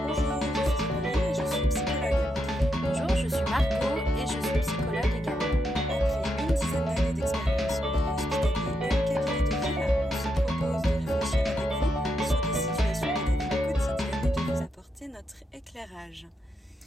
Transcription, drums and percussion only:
0.17 kick medium
0.17 muted conga soft
0.41 snare medium
0.41 muted conga soft
0.41 low agogo medium
0.55 snare medium
0.66 kick medium
0.66 snare soft
0.66 high conga loud
0.79 snare medium
0.79 low agogo medium
0.91 high conga medium
1.03 snare soft
1.14 kick loud
1.14 snare medium
1.14 muted conga soft
1.14 low agogo medium
1.38 snare soft
1.51 snare medium
1.51 low agogo medium
1.63 kick loud
1.63 high conga medium
1.76 snare medium
1.87 snare medium
1.87 muted conga soft
1.87 low agogo medium
2.12 kick loud
2.12 muted conga soft
2.36 snare medium
2.36 muted conga soft
2.36 low agogo medium
2.49 snare medium
2.59 kick medium
2.59 snare soft
2.59 high conga medium
2.73 snare medium
2.73 low agogo medium
2.85 high conga medium
2.97 snare soft
3.09 kick loud
3.09 snare medium
3.09 muted conga soft
3.09 low conga medium
3.09 low agogo medium
3.34 snare soft
3.34 low conga medium
3.46 snare medium
3.46 low agogo medium
3.58 kick loud
3.58 high conga medium
3.71 snare medium
3.81 snare medium
3.81 muted conga soft
3.81 low agogo medium
4.06 kick medium
4.06 muted conga soft
4.29 snare medium
4.29 muted conga soft
4.29 low agogo medium
4.44 snare medium
4.55 kick medium
4.55 snare soft
4.55 high conga medium
4.68 snare medium
4.68 low agogo medium
4.79 high conga medium
5.03 kick loud
5.03 snare medium
5.03 muted conga soft
5.03 low agogo medium
5.40 snare medium
5.40 low agogo medium
5.52 kick loud
5.52 high conga medium
5.65 snare medium
5.75 snare medium
5.75 muted conga soft
5.75 low agogo medium
6.00 kick medium
6.00 muted conga soft
6.24 snare medium
6.24 muted conga soft
6.24 low agogo medium
6.38 snare medium
6.48 kick loud
6.48 snare soft
6.48 high conga medium
6.61 snare medium
6.61 low agogo medium
6.74 high conga medium
6.86 snare soft
6.96 kick medium
6.96 snare medium
6.96 muted conga soft
6.96 low conga medium
6.96 low agogo medium
7.23 low conga medium
7.34 snare medium
7.34 low agogo medium
7.46 kick medium
7.46 high conga medium
7.58 snare medium
7.69 muted conga soft
7.69 low agogo medium
7.95 kick medium
7.95 muted conga soft
8.18 snare medium
8.18 muted conga soft
8.18 low agogo medium
8.32 snare medium
8.43 kick loud
8.43 snare soft
8.43 high conga medium
8.55 snare medium
8.55 low agogo medium
8.67 high conga medium
8.90 kick loud
8.90 snare medium
8.90 muted conga soft
8.90 low agogo medium
9.15 snare soft
9.27 snare medium
9.27 low agogo medium
9.39 kick loud
9.39 high conga medium
9.51 snare medium
9.62 snare medium
9.62 muted conga soft
9.62 low agogo medium
9.87 kick medium
9.87 muted conga soft
10.11 snare medium
10.11 muted conga soft
10.11 low agogo medium
10.24 snare medium
10.35 kick loud
10.35 snare soft
10.35 high conga medium
10.48 snare medium
10.48 low agogo medium
10.61 high conga medium
10.84 kick medium
10.84 snare medium
10.84 muted conga soft
10.84 low conga medium
10.84 low agogo medium
11.09 low conga medium
11.21 snare medium
11.21 low agogo medium
11.33 kick loud
11.33 high conga medium
11.45 snare medium
11.57 muted conga soft
11.57 low agogo medium
11.81 kick medium
11.81 muted conga soft
12.05 snare medium
12.05 muted conga soft
12.05 low agogo medium
12.18 snare medium
12.30 kick loud
12.30 high conga medium
12.43 snare medium
12.43 low agogo medium
12.54 high conga medium
12.68 snare soft
12.78 kick loud
12.78 snare medium
12.78 muted conga soft
12.78 low agogo medium
13.03 snare soft
13.16 snare medium
13.16 low agogo medium
13.27 kick loud
13.27 high conga medium
13.40 snare medium
13.51 snare medium
13.51 muted conga soft
13.51 low agogo medium
13.75 kick medium
13.75 muted conga soft
13.99 snare medium
13.99 muted conga soft
13.99 low agogo medium
14.13 snare medium
14.23 kick medium
14.23 high conga loud
14.37 snare medium
14.37 low agogo medium
14.48 high conga medium

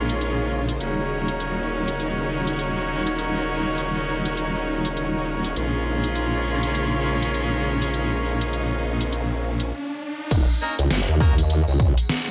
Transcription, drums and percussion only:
0.09 closed hi-hat medium
0.21 closed hi-hat soft
0.69 closed hi-hat medium
0.81 closed hi-hat soft
1.28 closed hi-hat medium
1.40 closed hi-hat soft
1.88 closed hi-hat medium
2.00 closed hi-hat soft
2.47 closed hi-hat medium
2.59 closed hi-hat soft
3.07 closed hi-hat medium
3.19 closed hi-hat soft
3.66 closed hi-hat medium
3.78 closed hi-hat soft
4.25 closed hi-hat medium
4.37 closed hi-hat soft
4.85 closed hi-hat medium
4.97 closed hi-hat soft
5.44 closed hi-hat medium
5.56 closed hi-hat soft
6.04 closed hi-hat medium
6.16 closed hi-hat soft
6.63 closed hi-hat medium
6.75 closed hi-hat soft
7.22 closed hi-hat medium
7.34 closed hi-hat soft
7.82 closed hi-hat medium
7.94 closed hi-hat medium
8.41 closed hi-hat medium
8.53 closed hi-hat soft
9.01 closed hi-hat medium
9.12 closed hi-hat soft
9.60 closed hi-hat medium
10.31 kick loud
10.31 closed hi-hat medium
10.31 crash loud
10.31 tambourine medium
10.49 tambourine soft
10.62 tambourine medium
10.79 closed hi-hat medium
10.79 tambourine soft
10.90 snare loud
10.90 closed hi-hat medium
10.90 tambourine medium
11.20 kick loud
11.20 tambourine medium
11.38 closed hi-hat medium
11.38 tambourine soft
11.50 closed hi-hat medium
11.50 tambourine medium
11.68 tambourine soft
11.80 kick loud
11.80 tambourine medium
11.98 closed hi-hat medium
11.98 tambourine soft
12.09 snare loud
12.09 closed hi-hat medium
12.09 tambourine medium

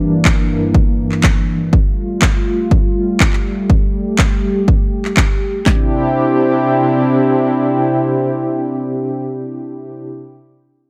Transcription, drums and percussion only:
0.25 kick loud
0.25 clap loud
0.74 kick loud
1.12 clap soft
1.24 kick loud
1.24 clap loud
1.73 kick loud
2.22 kick loud
2.22 clap loud
2.71 kick loud
3.20 kick loud
3.20 clap loud
3.33 clap soft
3.70 kick loud
4.19 kick loud
4.19 clap loud
4.68 kick loud
5.05 clap soft
5.17 kick loud
5.17 clap loud
5.66 kick medium
5.66 snare medium
5.66 clap medium

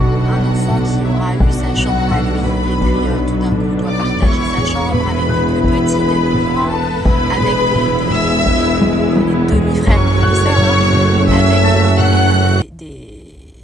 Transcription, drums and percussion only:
0.70 taiko mid medium
1.40 taiko medium
1.76 taiko mid soft
2.11 taiko mid medium
2.46 taiko mid soft
2.82 taiko medium
3.52 taiko mid medium
4.22 taiko loud
4.58 taiko mid soft
4.94 taiko mid medium
5.29 taiko mid soft
5.64 taiko medium
6.34 taiko mid medium
7.05 taiko loud
7.41 taiko mid medium
7.76 taiko mid medium
8.11 taiko mid medium
8.46 taiko medium
8.82 taiko high medium
9.17 taiko high medium
9.52 taiko low loud
9.87 taiko loud
10.23 taiko mid medium
10.58 taiko mid medium
10.94 taiko mid soft
11.28 taiko medium
11.99 taiko mid medium

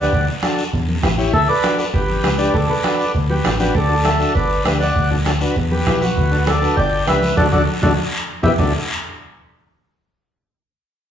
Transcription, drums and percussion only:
0.12 bombo low medium
0.12 high conga soft
0.12 long guiro medium
0.28 high conga soft
0.28 low conga medium
0.43 bombo rim medium
0.43 high conga medium
0.43 short guiro medium
0.58 short guiro medium
0.73 bombo low medium
0.73 long guiro medium
0.88 high conga medium
1.03 bombo low medium
1.03 bombo rim medium
1.03 high conga medium
1.03 low conga medium
1.03 short guiro medium
1.19 short guiro medium
1.33 bombo low medium
1.33 high conga soft
1.33 long guiro medium
1.49 high conga soft
1.64 bombo rim medium
1.64 high conga loud
1.64 short guiro medium
1.78 short guiro medium
1.94 bombo low medium
1.94 long guiro medium
2.09 high conga medium
2.24 bombo rim medium
2.24 high conga medium
2.24 short guiro medium
2.38 short guiro medium
2.54 bombo low medium
2.54 high conga soft
2.54 long guiro medium
2.69 high conga soft
2.69 low conga medium
2.84 bombo rim medium
2.84 high conga medium
2.84 short guiro medium
2.99 short guiro medium
3.14 bombo low medium
3.14 long guiro medium
3.29 high conga medium
3.44 bombo rim medium
3.44 high conga medium
3.44 low conga medium
3.44 short guiro medium
3.60 high conga medium
3.60 short guiro medium
3.75 bombo low medium
3.75 high conga soft
3.75 long guiro medium
4.05 bombo rim medium
4.05 high conga medium
4.05 short guiro medium
4.20 short guiro medium
4.35 bombo low medium
4.35 long guiro medium
4.65 bombo rim medium
4.65 high conga medium
4.65 short guiro medium
4.81 short guiro medium
4.96 bombo low medium
4.96 high conga soft
4.96 long guiro medium
5.11 high conga soft
5.11 low conga medium
5.26 bombo rim medium
5.26 high conga medium
5.26 short guiro medium
5.41 short guiro medium
5.56 bombo low medium
5.56 long guiro medium
5.71 high conga medium
5.86 bombo low medium
5.86 bombo rim medium
5.86 high conga medium
5.86 low conga medium
5.86 short guiro medium
6.02 high conga medium
6.02 short guiro medium
6.17 bombo low medium
6.17 high conga soft
6.17 long guiro medium
6.32 high conga soft
6.47 bombo rim medium
6.47 high conga medium
6.47 short guiro medium
6.62 short guiro medium
6.77 bombo low medium
6.77 long guiro medium
7.07 bombo rim medium
7.07 high conga medium
7.07 short guiro medium
7.23 high conga medium
7.23 short guiro medium
7.37 bombo low loud
7.37 high conga loud
7.37 long guiro loud
7.52 bombo low loud
7.52 high conga loud
7.52 long guiro loud
7.83 bombo low loud
7.83 high conga loud
7.83 long guiro loud
8.44 bombo low loud
8.44 high conga loud
8.44 long guiro loud
8.59 bombo low loud
8.59 low conga loud
8.59 long guiro loud

